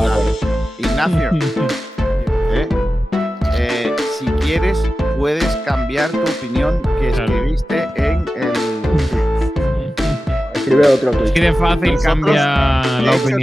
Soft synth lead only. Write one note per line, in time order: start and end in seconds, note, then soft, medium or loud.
0.00 0.24 A4 loud
0.42 0.54 C5 medium
0.84 0.98 E5 medium
1.13 1.26 E5 medium
1.57 1.68 C5 medium
1.99 2.12 C5 medium
2.27 2.52 A4 loud
2.71 2.83 B4 medium
3.13 3.26 E5 medium
3.42 3.55 E5 medium
3.85 3.97 D5 medium
3.98 4.12 A4 medium
4.27 4.40 A4 medium
4.56 4.81 A4 loud
4.99 5.11 C5 medium
5.41 5.55 E5 medium
5.70 5.83 E5 medium
6.14 6.26 C5 medium
6.56 6.69 C5 medium
6.84 7.09 A4 loud
7.28 7.40 B4 medium
7.70 7.83 E5 medium
7.98 8.12 E5 medium
8.42 8.54 D5 medium
8.56 8.69 A4 medium
8.84 8.98 A4 medium
9.13 9.38 A4 loud
9.56 9.68 C5 medium
9.98 10.12 E5 medium
10.27 10.40 E5 medium
10.71 10.83 C5 medium
11.13 11.26 C5 medium
11.41 11.67 A4 loud
11.85 11.97 B4 medium
12.27 12.40 E5 medium
12.56 12.69 E5 medium
12.99 13.11 D5 medium
13.13 13.26 A4 medium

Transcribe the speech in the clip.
de acuerdo. Ignacio. ¿eh? Eh, si quieres, puedes cambiar tu opinión que Claro. escribiste en el tweet. Escribe otro tweet. Así de fácil Nosotros, cambia la hecho, opinión,